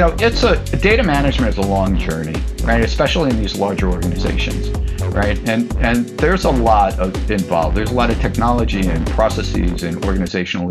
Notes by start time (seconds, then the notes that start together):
Already playing: F#1 A3 C#4 F#4 C#5
0.08 closed hi-hat, cabasa
0.18 F#1, closed hi-hat, open hi-hat, ride, cabasa
0.32 F#1, closed hi-hat, cabasa
0.42 kick, snare, closed hi-hat, cabasa
0.56 F#1, snare, closed hi-hat, cabasa
0.66 closed hi-hat, open hi-hat, ride, cabasa
0.80 closed hi-hat, cabasa
0.90 kick, closed hi-hat, cabasa
1.04 G#1, snare, closed hi-hat, cabasa
1.14 closed hi-hat, open hi-hat, ride, cabasa
1.28 kick, snare, closed hi-hat, cabasa
1.38 kick, snare, closed hi-hat, cabasa
1.52 closed hi-hat
1.62 F#1, snare, closed hi-hat, open hi-hat, ride, cabasa
1.76 snare, cabasa
1.86 F#1 G#4, kick, closed hi-hat, cabasa
2.00 snare, closed hi-hat, cabasa
2.11 closed hi-hat, open hi-hat, ride, cabasa
2.24 closed hi-hat, cabasa
2.34 kick, snare, closed hi-hat, cabasa
2.48 closed hi-hat, cabasa
2.58 A1, closed hi-hat, open hi-hat, ride, cabasa
2.72 snare, closed hi-hat, cabasa
2.82 kick, snare, closed hi-hat, cabasa
2.96 snare, closed hi-hat, cabasa
3.06 kick, closed hi-hat, open hi-hat, ride, cabasa
3.20 snare, closed hi-hat, cabasa
3.30 kick, snare, closed hi-hat, cabasa
3.44 closed hi-hat
3.54 closed hi-hat, open hi-hat, ride, cabasa
3.68 cabasa
3.78 F#1, kick, closed hi-hat, cabasa
3.92 closed hi-hat, cabasa
4.02 F#1, closed hi-hat, open hi-hat, ride, cabasa
4.16 F#1, closed hi-hat, cabasa
4.26 kick, snare, closed hi-hat, cabasa
4.40 G#1, snare, closed hi-hat, cabasa
4.51 snare, closed hi-hat, open hi-hat, ride, cabasa
4.64 snare, closed hi-hat, cabasa
4.74 E1, kick, closed hi-hat, cabasa
4.88 snare, closed hi-hat, cabasa
4.98 F#2, closed hi-hat, open hi-hat, ride, cabasa
5.12 kick, closed hi-hat, cabasa
5.22 kick, snare, closed hi-hat, cabasa
5.36 closed hi-hat
5.46 closed hi-hat, open hi-hat, ride, cabasa
5.60 closed hi-hat, cabasa
5.70 F#1 B4, kick, closed hi-hat, cabasa
5.84 snare, closed hi-hat, cabasa
5.94 closed hi-hat, open hi-hat, ride, cabasa
6.08 closed hi-hat, cabasa
6.18 kick, snare, closed hi-hat, cabasa
6.32 closed hi-hat, cabasa
6.42 A1, closed hi-hat, open hi-hat, ride, cabasa
6.56 snare, closed hi-hat, cabasa
6.66 kick, snare, closed hi-hat, cabasa
6.80 snare, closed hi-hat, cabasa
6.90 kick, closed hi-hat, open hi-hat, ride, cabasa
7.04 snare, closed hi-hat, cabasa
7.14 kick, snare, closed hi-hat, cabasa
7.28 closed hi-hat
7.39 closed hi-hat, open hi-hat, ride, cabasa
7.52 cabasa
7.62 F#1, kick, closed hi-hat, cabasa
7.76 closed hi-hat, cabasa
7.86 F#1, closed hi-hat, open hi-hat, ride, cabasa
8.00 F#1, closed hi-hat, cabasa
8.10 kick, snare, closed hi-hat, cabasa
8.24 F#1, snare, closed hi-hat, cabasa
8.35 closed hi-hat, open hi-hat, ride, cabasa
8.48 closed hi-hat, cabasa
8.58 kick, closed hi-hat, cabasa
8.72 G#1, snare, closed hi-hat, cabasa
8.82 closed hi-hat, open hi-hat, ride, cabasa
8.96 kick, snare, closed hi-hat, cabasa
9.06 kick, snare, closed hi-hat, cabasa
9.20 closed hi-hat
9.30 F#1, snare, closed hi-hat, open hi-hat, ride, cabasa
9.44 snare, cabasa
9.54 F#1 G#4, kick, closed hi-hat, cabasa
9.68 snare, closed hi-hat, cabasa
9.79 closed hi-hat, open hi-hat, ride, cabasa
9.92 closed hi-hat, cabasa
10.02 kick, snare, closed hi-hat, cabasa
10.16 closed hi-hat, cabasa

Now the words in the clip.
know, it's a data management is a long journey, right? Especially in these larger organizations, right? And and there's a lot of involved. There's a lot of technology and processes and organizational